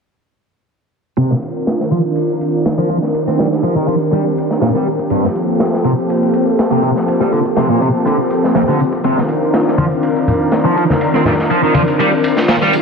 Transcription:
1.17 1.30 C3 medium
1.17 5.07 D#3 medium
1.17 12.82 C4 medium
1.17 5.07 D4 medium
1.17 3.13 F4 medium
1.17 5.07 A#4 medium
1.17 kick loud
1.17 ride medium
1.17 tambourine soft
1.31 snare soft
1.42 ride medium
1.42 tambourine medium
1.55 tambourine soft
1.67 snare loud
1.67 ride medium
1.67 tambourine soft
1.80 snare medium
1.91 1.97 F3 medium
1.91 kick medium
1.91 ride medium
1.91 tambourine medium
2.04 tambourine soft
2.15 ride medium
2.15 tambourine soft
2.29 ride soft
2.41 ride medium
2.41 tambourine medium
2.54 tambourine soft
2.65 snare loud
2.65 ride medium
2.65 tambourine soft
2.77 2.89 F3 medium
2.77 ride soft
2.77 tambourine soft
2.89 2.96 F3 medium
2.89 kick medium
2.89 ride medium
2.89 tambourine medium
3.02 snare soft
3.14 9.00 G4 medium
3.14 ride medium
3.14 tambourine soft
3.28 3.36 C4 medium
3.28 snare soft
3.39 3.45 G3 medium
3.39 snare medium
3.39 ride medium
3.39 tambourine medium
3.52 snare soft
3.52 tambourine soft
3.64 3.73 F3 medium
3.64 kick medium
3.64 ride medium
3.64 tambourine soft
3.76 3.88 D#3 medium
3.88 3.94 F3 medium
3.88 ride medium
3.88 tambourine medium
4.01 ride soft
4.01 tambourine soft
4.12 4.23 G3 medium
4.12 ride medium
4.12 tambourine soft
4.37 ride medium
4.37 tambourine medium
4.50 snare soft
4.50 tambourine soft
4.62 4.68 A#2 medium
4.62 snare loud
4.62 ride medium
4.62 tambourine soft
4.74 4.86 G3 medium
4.74 snare soft
4.74 tambourine soft
4.86 ride medium
4.86 tambourine medium
4.99 kick medium
4.99 tambourine soft
5.10 5.24 G2 medium
5.10 9.00 F3 medium
5.10 9.01 A#3 medium
5.10 9.00 A4 medium
5.10 kick loud
5.10 ride medium
5.10 tambourine soft
5.24 snare soft
5.35 ride medium
5.35 tambourine medium
5.49 tambourine soft
5.60 snare loud
5.60 ride medium
5.60 tambourine soft
5.73 snare medium
5.84 5.91 C3 medium
5.84 kick medium
5.84 ride medium
5.84 tambourine medium
5.98 tambourine soft
6.09 ride medium
6.09 tambourine soft
6.23 ride soft
6.33 ride medium
6.33 tambourine medium
6.47 tambourine soft
6.58 snare loud
6.58 ride medium
6.58 tambourine soft
6.71 6.82 C3 medium
6.71 ride soft
6.71 tambourine soft
6.83 6.89 C3 medium
6.83 kick medium
6.83 ride medium
6.83 tambourine medium
6.96 snare soft
6.96 tambourine soft
7.08 ride medium
7.08 tambourine soft
7.20 7.30 G3 medium
7.20 snare soft
7.20 tambourine soft
7.32 7.38 D3 medium
7.32 ride medium
7.32 tambourine medium
7.45 kick medium
7.45 tambourine soft
7.57 7.67 C3 medium
7.57 snare loud
7.57 ride medium
7.57 tambourine soft
7.70 7.81 A#2 medium
7.70 kick medium
7.81 7.87 C3 medium
7.81 kick medium
7.81 ride medium
7.81 tambourine medium
7.94 tambourine soft
8.06 8.16 D3 medium
8.06 ride medium
8.06 tambourine soft
8.30 ride medium
8.30 tambourine medium
8.44 snare soft
8.44 tambourine soft
8.55 8.61 F2 medium
8.55 snare loud
8.55 ride medium
8.55 tambourine soft
8.68 8.79 D3 medium
8.68 snare soft
8.68 tambourine soft
8.80 ride medium
8.80 tambourine medium
8.93 kick medium
8.93 tambourine soft
9.04 9.17 C3 medium
9.04 12.82 D#3 medium
9.04 12.82 D4 medium
9.04 12.82 F4 medium
9.04 12.82 A#4 medium
9.04 kick loud
9.04 ride medium
9.04 tambourine soft
9.17 snare soft
9.29 ride medium
9.29 tambourine medium
9.42 tambourine soft
9.53 snare loud
9.53 ride medium
9.53 tambourine soft
9.67 snare soft
9.78 9.84 F3 medium
9.78 kick medium
9.78 ride medium
9.78 tambourine medium
9.78 high conga medium
9.91 tambourine soft
10.03 ride medium
10.03 tambourine soft
10.16 ride soft
10.27 ride medium
10.27 tambourine medium
10.27 low conga medium
10.41 tambourine soft
10.52 snare loud
10.52 ride medium
10.52 tambourine soft
10.64 10.76 F3 medium
10.64 ride soft
10.64 tambourine soft
10.76 10.83 F3 medium
10.76 kick medium
10.76 ride medium
10.76 tambourine medium
10.90 snare soft
10.90 tambourine soft
10.90 high conga medium
11.01 ride medium
11.01 tambourine soft
11.14 11.23 C4 medium
11.14 snare medium
11.25 11.32 G3 medium
11.25 snare loud
11.25 ride medium
11.25 tambourine medium
11.25 low conga medium
11.39 snare soft
11.39 tambourine soft
11.50 11.60 F3 medium
11.50 kick medium
11.50 ride medium
11.50 tambourine soft
11.63 11.74 D#3 medium
11.74 11.81 F3 medium
11.74 ride medium
11.74 tambourine medium
11.74 high conga medium
11.88 ride soft
11.88 tambourine soft
11.99 12.09 G3 loud
11.99 ride medium
11.99 tambourine soft
12.24 ride medium
12.24 tambourine medium
12.37 snare soft
12.37 tambourine soft
12.48 12.55 A#2 medium
12.48 snare loud
12.48 ride medium
12.48 tambourine soft
12.61 12.73 G3 medium
12.61 snare soft
12.61 tambourine soft
12.73 ride medium
12.73 tambourine medium

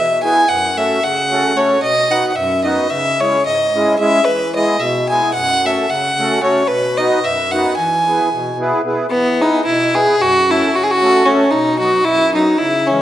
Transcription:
0.00 0.37 B2 medium
0.00 0.22 E5 medium
0.24 0.45 B3 medium
0.24 0.45 E4 medium
0.24 0.45 G#4 medium
0.24 0.46 B4 medium
0.24 0.50 G#5 medium
0.49 0.91 F#2 medium
0.49 0.79 F#5 medium
0.76 0.99 A3 soft
0.76 0.99 C#4 soft
0.76 1.00 F#4 soft
0.76 1.00 A4 medium
0.76 1.05 E5 medium
1.04 1.44 C#3 medium
1.04 1.58 F#5 medium
1.31 1.53 A3 medium
1.31 1.52 C#4 medium
1.31 1.53 F#4 medium
1.31 1.53 A4 medium
1.55 1.77 A3 medium
1.55 1.77 C#4 medium
1.55 1.77 F#4 medium
1.55 1.78 A4 medium
1.55 1.82 C#5 medium
1.80 2.23 B2 medium
1.80 2.13 D#5 loud
2.10 2.32 B3 medium
2.10 2.32 D#4 medium
2.10 2.32 F#4 medium
2.10 2.33 B4 medium
2.10 2.30 F#5 medium
2.30 2.37 F#5 medium
2.36 2.78 F#2 medium
2.36 2.64 E5 medium
2.64 2.87 B3 medium
2.64 2.87 D#4 medium
2.64 2.87 F#4 soft
2.64 2.88 B4 medium
2.64 2.92 D#5 medium
2.90 3.33 C#3 medium
2.90 3.22 E5 medium
3.20 3.42 G#3 soft
3.20 3.42 C#4 soft
3.20 3.43 E4 medium
3.20 3.43 G#4 soft
3.20 3.46 C#5 medium
3.46 3.86 G#2 medium
3.46 3.96 D#5 medium
3.74 3.96 G#3 medium
3.74 3.96 C#4 medium
3.74 3.96 E4 medium
3.74 3.97 G#4 medium
3.99 4.20 G#3 medium
3.99 4.21 C#4 medium
3.99 4.21 E4 medium
3.99 4.21 G#4 medium
3.99 4.26 E5 loud
4.25 4.67 E3 medium
4.25 4.54 B4 medium
4.56 4.76 G#3 medium
4.56 4.76 B3 medium
4.56 4.77 E4 medium
4.56 4.77 G#4 medium
4.56 4.81 D#5 medium
4.79 5.21 B2 medium
4.79 5.09 E5 medium
5.09 5.31 G#3 medium
5.09 5.31 B3 medium
5.09 5.31 E4 medium
5.09 5.31 G#4 medium
5.09 5.33 G#5 medium
5.34 5.77 F#2 medium
5.34 5.67 F#5 loud
5.64 5.86 A3 medium
5.64 5.86 C#4 soft
5.64 5.86 F#4 soft
5.64 5.86 A4 medium
5.64 5.91 E5 medium
5.90 6.30 C#3 medium
5.90 6.43 F#5 medium
6.18 6.39 A3 medium
6.18 6.39 C#4 medium
6.18 6.40 F#4 medium
6.18 6.40 A4 medium
6.40 6.62 A3 medium
6.40 6.63 C#4 medium
6.40 6.63 F#4 medium
6.40 6.63 A4 medium
6.40 6.69 C#5 medium
6.68 7.10 B2 medium
6.68 6.99 B4 loud
6.98 7.19 B3 medium
6.98 7.19 D#4 medium
6.98 7.19 F#4 medium
6.98 7.19 B4 medium
6.98 7.25 D#5 medium
7.24 7.65 F#2 medium
7.24 7.53 E5 medium
7.52 7.74 B3 medium
7.52 7.74 D#4 medium
7.52 7.75 F#4 medium
7.52 7.75 B4 medium
7.52 7.76 F#5 medium
7.77 8.20 E3 medium
7.77 8.56 G#5 medium
8.07 8.28 B3 medium
8.07 8.29 E4 soft
8.07 8.29 G#4 soft
8.07 8.30 B4 soft
8.33 8.73 B2 medium
8.60 8.81 B3 medium
8.60 8.81 E4 medium
8.60 8.81 G#4 medium
8.60 8.82 B4 medium
8.86 9.06 B3 medium
8.86 9.07 E4 medium
8.86 9.07 G#4 medium
8.86 9.07 B4 medium
9.10 9.52 E3 medium
9.10 9.43 B3 loud
9.39 9.60 B3 medium
9.39 9.65 D#4 medium
9.39 9.61 E4 medium
9.39 9.61 G#4 medium
9.39 9.62 B4 medium
9.65 10.07 B2 medium
9.65 9.97 E4 medium
9.94 10.15 B3 medium
9.94 10.15 E4 medium
9.94 10.23 G#4 medium
9.94 10.16 G#4 soft
9.94 10.16 B4 medium
10.20 10.61 F#2 medium
10.20 10.52 F#4 loud
10.48 10.70 A3 medium
10.48 10.70 C#4 soft
10.48 10.78 E4 medium
10.48 10.70 F#4 soft
10.48 10.70 A4 medium
10.74 11.14 C#3 medium
10.74 10.85 F#4 medium
10.84 10.92 G#4 medium
10.91 11.27 F#4 loud
11.01 11.22 A3 medium
11.01 11.22 C#4 medium
11.01 11.23 F#4 medium
11.01 11.23 A4 medium
11.26 11.47 A3 medium
11.26 11.52 C#4 medium
11.26 11.47 C#4 medium
11.26 11.48 F#4 medium
11.26 11.48 A4 medium
11.51 11.93 B2 medium
11.51 11.79 D#4 medium
11.80 12.02 F#3 medium
11.80 12.02 B3 medium
11.80 12.02 D#4 medium
11.80 12.06 F#4 medium
11.80 12.02 F#4 medium
12.05 12.47 F#2 medium
12.05 12.34 E4 loud
12.34 12.56 F#3 medium
12.34 12.56 B3 medium
12.34 12.60 D#4 medium
12.34 12.56 D#4 medium
12.34 12.57 F#4 medium
12.58 13.01 C#3 medium
12.58 12.89 E4 medium
12.87 13.01 E3 soft
12.87 13.01 G#3 soft
12.87 13.01 C#4 medium
12.91 13.01 C#4 soft
12.91 13.01 E4 medium

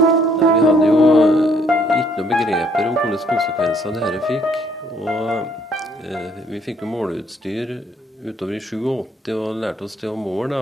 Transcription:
0.00 0.40 E4 loud
0.42 0.64 E4 loud
0.62 0.70 D#4 loud
0.71 0.76 D#4 medium
0.77 0.83 D#4 medium
0.84 0.90 D#4 medium
0.91 0.98 D#4 medium
0.99 1.04 D#4 medium
1.05 1.12 D#4 medium
1.13 1.22 D#4 medium
1.69 1.89 F5 medium
1.90 2.34 F5 medium
2.32 2.54 G#5 medium
2.53 2.73 G5 medium
2.75 2.97 F5 medium
2.96 3.29 D5 medium
3.29 3.36 F5 medium
3.37 3.57 F5 medium
3.59 4.03 D#5 medium
4.02 4.24 D5 medium
4.22 4.42 D#5 medium
4.43 4.83 D#5 medium
5.07 5.17 F5 medium
5.28 5.72 F5 medium
5.72 6.15 G5 medium
6.14 6.80 F5 medium
6.78 7.00 E5 medium
7.00 7.39 C5 medium
7.41 8.22 A5 medium

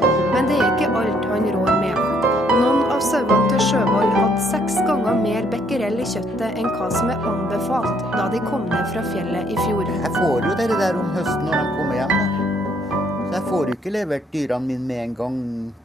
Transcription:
0.02 1.64 D#1 medium
0.02 1.65 D#2 medium
0.02 0.31 C5 loud
0.02 0.33 C6 loud
0.18 0.42 F#3 medium
0.33 0.57 B3 medium
0.33 0.60 B4 medium
0.33 0.62 B5 medium
0.48 0.70 D#4 medium
0.60 0.84 F#4 medium
0.60 1.65 F#5 medium
0.60 1.68 F#6 loud
0.76 0.98 D#4 medium
0.88 1.10 B3 medium
1.02 1.23 D#4 medium
1.15 1.36 F#4 medium
1.28 1.49 D#4 medium
1.41 1.63 B3 medium
1.54 1.68 F#3 medium
1.67 3.26 D2 medium
1.67 1.94 E5 medium
1.67 1.95 E6 loud
1.83 2.05 G#3 medium
1.96 2.18 B3 medium
1.96 2.22 D5 medium
1.96 2.23 D6 loud
2.10 2.32 E4 medium
2.23 2.45 G#4 medium
2.23 2.49 C5 medium
2.23 2.50 C6 loud
2.37 2.58 E4 medium
2.49 2.72 B3 medium
2.49 3.27 B4 medium
2.49 3.30 B5 loud
2.65 2.85 E4 medium
2.78 2.99 G#4 medium
2.91 3.12 E4 medium
3.04 3.25 B3 medium
3.18 3.31 G#3 medium
3.29 4.14 C2 medium
3.29 3.56 C5 medium
3.29 3.58 C6 loud
3.44 3.67 A3 medium
3.59 3.82 C3 medium
3.59 3.86 A4 medium
3.59 3.87 A5 medium
3.74 3.97 E4 soft
3.87 4.11 A3 medium
3.87 4.01 B4 medium
3.87 4.01 B5 medium
4.02 4.16 C3 medium
4.02 4.16 A4 medium
4.02 4.16 A5 medium
4.15 5.05 C2 medium
4.15 4.73 G4 medium
4.15 4.76 G5 loud
4.31 4.55 G3 soft
4.47 4.71 A#3 medium
4.61 4.86 E4 medium
4.76 5.02 A#3 medium
4.76 5.06 F#4 medium
4.76 5.08 F#5 medium
4.93 5.08 G3 soft
5.07 6.00 B1 medium
5.07 5.54 E4 medium
5.07 6.03 E5 medium
5.24 5.49 G3 soft
5.40 5.65 B3 soft
5.55 5.81 E4 soft
5.70 5.96 B3 soft
5.87 6.03 G3 soft
6.02 6.93 B1 medium
6.17 6.43 F#3 soft
6.33 6.59 B3 soft
6.49 6.75 D#4 soft
6.64 6.90 F#4 medium
6.64 6.94 D#5 medium
6.64 6.96 D#6 medium
6.81 6.96 B4 soft
6.90 7.22 E1 soft
6.90 7.22 E2 medium
6.90 7.25 E6 medium
6.95 7.23 E5 medium
6.95 7.23 B5 medium
7.23 7.52 G3 soft
7.23 7.52 B3 soft
7.23 7.52 E4 soft
7.23 7.80 D5 medium
7.23 7.83 D6 medium
7.54 7.81 G3 soft
7.54 7.81 B3 soft
7.54 7.82 E4 soft
7.83 8.13 B1 medium
7.83 8.12 B2 medium
7.83 8.12 D#5 medium
7.83 8.12 B5 medium
7.83 8.12 D#6 medium
8.13 8.40 A3 soft
8.13 8.40 B3 soft
8.13 8.40 D#4 soft
8.13 8.68 F#5 medium
8.13 8.68 D#6 medium
8.13 8.72 F#6 medium
8.41 8.68 A3 soft
8.41 8.69 B3 soft
8.41 8.69 D#4 soft
8.71 9.00 E1 medium
8.71 9.00 E2 medium
8.71 9.54 G5 medium
8.71 9.54 E6 medium
8.71 9.57 G6 medium
9.02 9.27 G3 soft
9.02 9.27 B3 soft
9.02 9.28 E4 soft
9.29 9.55 G3 soft
9.29 9.55 B3 soft
9.29 9.55 E4 soft
9.57 9.85 E1 medium
9.57 9.85 E2 medium
9.57 10.11 B4 medium
9.57 10.11 G5 medium
9.57 10.15 B5 medium
9.87 10.13 G3 soft
9.87 10.13 B3 soft
9.87 10.13 E4 soft
10.15 10.41 G3 soft
10.15 10.42 B3 soft
10.15 10.42 E4 soft
10.15 10.42 F#5 medium
10.15 10.44 F#6 medium
10.37 10.67 G2 medium
10.42 10.70 G1 medium
10.42 10.69 G5 medium
10.42 10.69 D6 medium
10.42 10.70 G6 medium
10.70 10.96 G3 soft
10.70 10.96 B3 soft
10.70 10.96 D4 soft
10.70 11.22 E5 medium
10.70 11.23 B5 medium
10.70 11.26 E6 medium
10.98 11.23 G3 soft
10.98 11.23 B3 soft
10.98 11.24 D4 soft
11.26 11.53 D1 medium
11.26 11.54 D2 medium
11.26 11.52 F#5 medium
11.26 11.53 D6 medium
11.26 11.52 F#6 medium
11.52 11.79 F#3 soft
11.52 11.79 C4 soft
11.52 11.80 D4 soft
11.52 12.06 A5 medium
11.52 12.06 F#6 medium
11.52 12.09 A6 medium
11.82 12.07 F#3 soft
11.82 12.07 C4 soft
11.82 12.08 D4 soft
12.10 12.37 G1 medium
12.10 12.37 G2 medium
12.10 12.86 B5 medium
12.10 12.86 G6 medium
12.10 12.90 B6 loud
12.38 12.61 G3 soft
12.38 12.62 B3 soft
12.38 12.62 D4 soft
12.65 12.88 G3 soft
12.65 12.88 B3 soft
12.65 12.89 D4 medium
12.91 13.17 G1 medium
12.91 13.17 G2 medium
12.91 13.41 D5 medium
12.91 13.41 B5 medium
12.91 13.44 D6 medium
13.18 13.42 G3 soft
13.18 13.42 B3 soft
13.18 13.43 D4 soft
13.46 13.70 G3 soft
13.46 13.70 B3 soft
13.46 13.70 D4 medium

